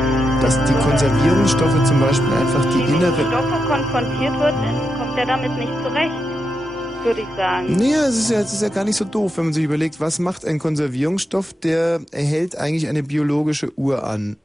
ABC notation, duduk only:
X:1
M:4/4
L:1/16
Q:1/4=58
K:Am
V:1 name="Duduk"
z2 D2 E4 F4 E3 z | C2 D4 E2 F6 z2 | A,2 C6 A,6 z2 |]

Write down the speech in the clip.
dass die so Konservierungsstoffe zum Beispiel einfach die innere, Stoffe konfrontiert wird, Mhm. dann kommt er damit nicht zurecht, würde ich sagen. Naja, es ist ja, es ist ja gar nicht so doof, wenn man sich überlegt, was macht ein Konservierungsstoff, der erhält eigentlich eine biologische Uhr an.